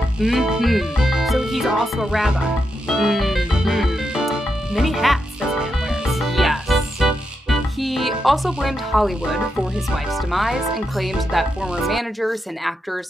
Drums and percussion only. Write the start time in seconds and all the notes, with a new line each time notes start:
0.01 bombo low, bombo rim, high conga, long guiro
0.17 high conga
0.33 bombo rim, high conga, short guiro
0.48 bombo rim, high conga, short guiro
0.64 bombo rim, high conga, long guiro
0.96 bombo low, bombo rim, high conga, short guiro
1.12 bombo rim, short guiro
1.29 bombo low, bombo rim, long guiro
1.44 high conga
1.60 bombo rim, high conga, short guiro
1.77 bombo rim, short guiro
1.93 bombo rim, high conga, long guiro
2.09 high conga
2.24 bombo low, bombo rim, low conga, short guiro
2.41 bombo rim, low conga, short guiro
2.56 bombo low, bombo rim, high conga, long guiro
2.73 high conga
2.88 bombo rim, high conga, short guiro
3.04 bombo rim, high conga, short guiro
3.19 bombo rim, high conga, long guiro
3.51 bombo low, bombo rim, high conga, short guiro
3.67 bombo rim, short guiro
3.83 bombo low, bombo rim, high conga, long guiro
4.00 high conga
4.15 bombo rim, high conga, short guiro
4.31 bombo rim, high conga, short guiro
4.47 bombo rim, long guiro
4.78 bombo low, bombo rim, high conga, low conga, short guiro
4.94 bombo rim, short guiro
5.09 bombo low, bombo rim, high conga, long guiro
5.42 bombo rim, high conga, short guiro
5.57 bombo rim, high conga, short guiro
5.74 bombo rim, high conga, long guiro
6.05 bombo low, bombo rim, high conga, short guiro
6.21 bombo rim, short guiro
6.37 bombo low, high conga, long guiro
6.68 bombo low, high conga, long guiro
7.00 bombo low, high conga, long guiro
7.48 bombo low, high conga, long guiro
7.64 bombo low, bombo rim, high conga, long guiro
7.96 bombo rim, high conga, short guiro
8.13 bombo rim, high conga, short guiro
8.29 bombo rim, high conga, long guiro
8.61 bombo low, bombo rim, high conga, short guiro
8.77 bombo rim, short guiro
8.92 bombo low, bombo rim, long guiro
9.09 high conga
9.24 bombo rim, high conga, short guiro
9.41 bombo rim, short guiro
9.56 bombo rim, high conga, long guiro
9.88 bombo low, bombo rim, high conga, short guiro
10.04 bombo rim, short guiro
10.20 bombo low, bombo rim, high conga, long guiro
10.36 high conga
10.51 bombo rim, high conga, short guiro
10.66 bombo rim, short guiro
10.82 bombo rim, long guiro
11.14 bombo low, bombo rim, high conga, short guiro
11.30 bombo rim, short guiro
11.46 bombo low, bombo rim, high conga, long guiro
11.62 high conga
11.78 bombo rim, high conga, short guiro
11.94 bombo rim, short guiro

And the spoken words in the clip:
Mm hmm. So he's also a rabbi. Mm hmm. Many hats this man wears. Yes. He also blamed Hollywood for his wife's demise and claimed that former managers and actors